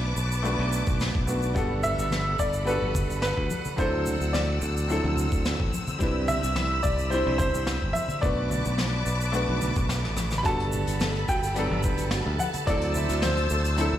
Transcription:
Already playing: B1 A3 B3 D4 F#4 B4 A5 D6
0.17 B1, shaker
0.32 shaker
0.43 A3 B3 D4 F#4 B4, shaker
0.59 B1
0.72 shaker
0.87 B1, kick, shaker
1.00 snare, shaker
1.15 B1, kick
1.27 A3 B3 D4 F#4 B4, shaker
1.42 shaker
1.54 G1 G3 B3 D4 F#4 A4 F#5 B5, kick, shaker
1.83 E5, low conga, shaker
1.99 G1, shaker
2.11 snare, high conga, shaker
2.39 G1 D5, kick, shaker
2.53 shaker
2.65 G3 B3 D4 F#4 A4 B4, shaker
2.82 G1, high conga
2.95 kick, low conga, shaker
3.10 G1, shaker
3.22 B4, snare, shaker
3.37 D2, kick
3.50 high conga, shaker
3.65 low conga, shaker
3.76 D2 F#3 C4 D4 E4 A4 C5 E6, kick, shaker
4.06 low conga, shaker
4.20 D2, shaker
4.33 D5, snare, high conga, shaker
4.62 D2, shaker
4.77 shaker
4.88 F#3 C4 D4 E4 A4, shaker
5.04 D2, high conga
5.17 low conga, shaker
5.32 D2, kick, shaker
5.45 snare, shaker
5.60 A1, kick
5.74 high conga, shaker
5.88 low conga, shaker
5.99 C2 G3 C4 D4 E4 B4 B5, kick, shaker
6.28 E5, low conga, shaker
6.43 C2, shaker
6.56 snare, high conga, shaker
6.83 C2 D5, kick, shaker
6.99 shaker
7.10 G3 C4 D4 E4 C5, shaker
7.27 C2, high conga
7.38 C5, kick, low conga, shaker
7.54 C2, shaker
7.67 snare, shaker
7.82 G1, kick
7.93 E5, high conga, shaker
8.08 low conga, shaker
8.21 B1 A3 B3 D4 F#4 B4 D5 A5 D6, kick, shaker
8.51 low conga, shaker
8.65 B1, shaker
8.78 snare, high conga, shaker
9.06 B1, shaker
9.21 shaker
9.32 A3 B3 D4 F#4 B4, shaker
9.49 B1, high conga
9.62 low conga, shaker
9.76 B1, kick, shaker
9.89 snare, shaker
10.04 A1, cross-stick
10.17 cross-stick, high conga, shaker
10.31 cross-stick, low conga, shaker
10.38 B5
10.43 G1 G3 B3 D4 F#4 A4 A5 B5, kick, closed hi-hat, shaker
10.60 closed hi-hat
10.72 low conga, shaker
10.87 G1, closed hi-hat, shaker
11.00 A4, snare, closed hi-hat, high conga, shaker
11.15 closed hi-hat
11.28 G1 F#4 G5, kick, shaker
11.43 closed hi-hat, shaker
11.54 F#3 G3 B3 D4 A4, closed hi-hat, shaker
11.71 G1, high conga
11.83 B4, kick, low conga, shaker
11.98 G1, closed hi-hat, shaker
12.11 F#4, snare, closed hi-hat, shaker
12.26 D2
12.39 F#5, high conga, shaker
12.53 closed hi-hat, low conga, shaker
12.65 D2 F#3 C4 D4 E4 C5 D5 E6, kick, closed hi-hat, shaker
12.70 A4
12.81 closed hi-hat
12.95 E4, low conga, shaker
13.09 D2, closed hi-hat, shaker
13.22 C5, snare, closed hi-hat, high conga, shaker
13.37 closed hi-hat
13.50 D2 A4, shaker
13.65 closed hi-hat, shaker
13.76 F#3 C4 D4 E4 A4, closed hi-hat, shaker
13.93 D2, high conga

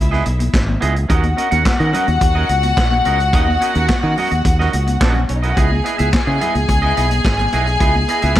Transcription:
Already playing: E4 E5
0.00 C#2
0.11 B3 E4 G#4 D#5, snare
0.25 B1, muted clean electric guitar stroke, closed hi-hat, muted conga
0.39 muted clean electric guitar stroke, closed hi-hat, high conga
0.53 G#1, muted clean electric guitar stroke, kick, snare, clap, muted conga
0.67 muted clean electric guitar stroke, high conga, low conga
0.81 C#2 B3 E4 G#4 D#5, closed hi-hat, muted conga
0.95 muted clean electric guitar stroke, closed hi-hat
1.09 D#2 C#4 F#4 A#4 D#5 F#5, kick, closed hi-hat, muted conga
1.23 closed hi-hat, high conga
1.37 C#4 F#4 A#4 D#5, closed hi-hat, muted conga
1.51 D#2 C#4 F#4 A#4 F#5, closed hi-hat, high conga
1.65 muted clean electric guitar stroke, kick, snare, clap, muted conga, high conga
1.79 D#3 C#4 F#4 A#4 D#5, closed hi-hat
1.93 C#4 F#4 A#4 D#5, closed hi-hat, muted conga, low conga
2.07 D#2, muted clean electric guitar stroke, closed hi-hat, high conga
2.21 D#2, muted clean electric guitar stroke, kick, closed hi-hat, muted conga
2.35 C#4 F#4 A#4 D#5
2.49 C#2, muted clean electric guitar stroke, closed hi-hat, muted conga
2.63 muted clean electric guitar stroke, closed hi-hat, high conga
2.77 A#1, muted clean electric guitar stroke, kick, snare, clap
2.91 muted clean electric guitar stroke, high conga, low conga
3.05 C#2 C#4 F#4 A#4 D#5, closed hi-hat, muted conga
3.19 muted clean electric guitar stroke, closed hi-hat
3.33 D#2 C#4 F#4 A#4 D#5, kick, closed hi-hat, muted conga
3.47 high conga
3.61 C#4 F#4 A#4 D#5, closed hi-hat
3.74 D#2 C#4 F#4 A#4 F#5, closed hi-hat, high conga
3.89 muted clean electric guitar stroke, kick, snare, clap, muted conga, high conga
4.03 D#3 C#4 F#4 A#4 D#5
4.17 C#4 F#4 A#4 D#5, open hi-hat, low conga
4.31 D#2, muted clean electric guitar stroke, closed hi-hat, high conga
4.45 D#2, muted clean electric guitar stroke, kick, closed hi-hat, muted conga
4.59 C#4 F#4 A#4 D#5, snare
4.73 C#2, muted clean electric guitar stroke, closed hi-hat, muted conga
4.87 muted clean electric guitar stroke, closed hi-hat, high conga
5.00 A#1 C#4 F#4 A#4 D#5, kick, snare, clap
5.15 muted clean electric guitar stroke, high conga, low conga
5.29 B1 C#4 C#5, muted clean electric guitar stroke, closed hi-hat
5.36 D#4 D#5
5.43 C#4 E4 F#4 A#4 D#5 E5, closed hi-hat
5.50 F#4 F#5
5.56 C#2 B3 E4 G#4 D#5 G#5, kick, closed hi-hat
5.71 high conga
5.84 B3 E4 G#4 D#5, closed hi-hat, muted conga
5.98 C#2 B3 E4 G#4 E5, closed hi-hat, high conga
6.12 muted clean electric guitar stroke, kick, snare, clap, high conga
6.26 C#3 B3 E4 G#4 D#5
6.40 B3 E4 G#4 D#5, closed hi-hat, low conga
6.55 C#2, muted clean electric guitar stroke, closed hi-hat, high conga
6.68 C#2, muted clean electric guitar stroke, kick, closed hi-hat
6.82 B3 E4 G#4 D#5
6.96 B1 B3 E4 G#4 D#5, closed hi-hat, muted conga
7.11 muted clean electric guitar stroke, closed hi-hat, high conga
7.25 G#1, muted clean electric guitar stroke, kick, snare, clap
7.39 muted clean electric guitar stroke, closed hi-hat, high conga, low conga
7.52 B1 B3 E4 G#4 D#5, closed hi-hat, muted conga
7.66 muted clean electric guitar stroke, closed hi-hat
7.80 C#2 B3 E4 G#4 D#5, kick, closed hi-hat, muted conga
7.94 high conga
8.08 B3 E4 G#4 D#5, closed hi-hat
8.22 C#2 B3 E4 G#4 E5, closed hi-hat, high conga
8.36 muted clean electric guitar stroke, kick, clap

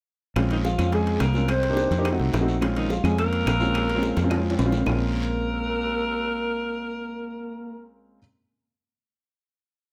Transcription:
0.36 A#1 G#3 C4 C#4 F4, high bongo, high timbale, long guiro, claves
0.50 D#3 D#4, high bongo, high timbale
0.65 F3 F4, high bongo, short guiro
0.78 F2 G#3 C4 C#4 F4, high bongo, high timbale, short guiro, claves
0.92 G#3 G#4, high bongo, high timbale, long guiro
1.07 high timbale
1.20 C2 A#3 A#4, high bongo, low bongo, high timbale, low timbale, short guiro, claves
1.34 G#3 C4 C#4 F4, high bongo, short guiro
1.48 C4 C5, high bongo, high timbale, long guiro, claves
1.63 high bongo, high timbale
1.70 A#3 D4 D#4 G4
1.77 high bongo, short guiro
1.91 F2, high bongo, high timbale, short guiro
1.98 A#3 D4 D#4 G4
2.05 high bongo, high timbale, long guiro, claves
2.12 A3 C4 D#4 F#4
2.19 C2, high bongo
2.33 A#1, high bongo, low bongo, high timbale, low timbale, short guiro
2.40 A3 C4 D#4 F#4
2.48 short guiro
2.61 G#3 C4 C#4 F4, high bongo, high timbale, long guiro, claves
2.76 D#3 D#4, high bongo, high timbale
2.90 F3 F4, high bongo, short guiro
3.03 F2 G#3 C4 C#4 F4 G#4, high bongo, high timbale, short guiro, claves
3.17 A#3 A#4, high bongo, high timbale, long guiro
3.33 high timbale
3.46 A#1, high bongo, low bongo, high timbale, low timbale, short guiro, claves
3.60 G#3 C4 C#4 F4, high bongo, short guiro
3.74 high bongo, high timbale, long guiro, claves
3.89 high bongo, high timbale
3.95 G#3 C4 C#4 F4
4.02 high bongo, short guiro
4.16 F2, high bongo, high timbale, short guiro
4.24 G#3 C4 C#4 F4
4.30 high bongo, high timbale, long guiro, claves
4.37 G#3 C4 C#4 F4
4.50 high timbale
4.58 A#1, low timbale, short guiro
4.65 G#3 C4 C#4 F4
4.72 low bongo, short guiro
4.77 low timbale
4.85 A#1 G#3 A#3 C4 C#4 F4 A#4, low bongo, low timbale, long guiro, claves

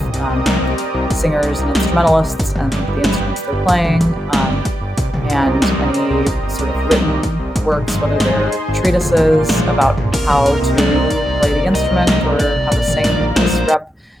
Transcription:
Already playing: C4 G4 A#4 D5 D#5
0.14 C2, closed hi-hat
0.30 C2
0.46 C2, snare, closed hi-hat
0.62 C2
0.78 closed hi-hat
0.94 C2
1.10 C2, kick, closed hi-hat
1.27 G1
1.43 C2, closed hi-hat
1.59 C2
1.75 C2, snare, closed hi-hat
1.91 C2
2.07 kick, closed hi-hat
2.23 C2
2.39 G1 B4 D5, kick, closed hi-hat
2.56 G1, mid tom
2.72 G1, snare, closed hi-hat
2.88 G1
3.04 G1, snare, closed hi-hat
3.20 G1
3.36 closed hi-hat
3.53 G1
3.68 G1, kick, closed hi-hat
3.85 D2, mid tom
4.01 G1, kick, closed hi-hat
4.17 G1
4.33 G1, snare, closed hi-hat
4.49 G1
4.65 kick, closed hi-hat
4.82 G1
4.97 C2 C4 A#4 D#5, kick, closed hi-hat
5.14 C2, mid tom
5.30 C2, closed hi-hat
5.46 C2
5.62 C2, snare, closed hi-hat
5.78 C2
5.94 closed hi-hat
6.10 C2
6.27 C2, kick, closed hi-hat
6.43 G1
6.59 C2, closed hi-hat
6.75 C2
6.91 C2, snare, closed hi-hat
7.07 C2
7.23 kick, closed hi-hat
7.40 C2
7.56 G#1 D#4 G#4 C5, kick, closed hi-hat
7.72 G#1, mid tom
7.88 G#1, snare, closed hi-hat
8.04 G#1
8.20 G#1, snare, closed hi-hat
8.36 G#1
8.52 closed hi-hat
8.69 G#1
8.85 A#1 A#3 F4 D5, kick, closed hi-hat, high tom
9.01 F2, mid tom, high tom
9.17 A#1, kick, closed hi-hat
9.33 G#1, mid tom
9.49 A#1, snare, closed hi-hat, mid tom
9.65 A#1, mid tom
9.81 kick, closed hi-hat, mid tom
9.97 A#1, mid tom
10.14 C2 C3 A#3 C4 D#4 A#4, kick, closed hi-hat, crash
10.30 C2, mid tom
10.46 C2, closed hi-hat
10.62 C2
10.78 C2 D5, snare, closed hi-hat
10.94 C2
11.10 kick, closed hi-hat
11.27 C2
11.43 C2, kick, closed hi-hat
11.59 G1
11.75 C2 D#5, closed hi-hat
11.91 C2
12.07 C2, snare, closed hi-hat
12.23 C2
12.39 D5, kick, closed hi-hat
12.56 C2
12.72 A#1 F4, kick, closed hi-hat
12.88 A#1, mid tom
13.04 A#1, snare, closed hi-hat
13.20 A#1
13.36 A#1 C5, snare, closed hi-hat
13.52 A#1
13.69 closed hi-hat

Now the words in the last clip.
um, singers and instrumentalists and the instruments they're playing, um, and any sort of written works, whether they're treatises about how to play the instrument or how to sing this rep.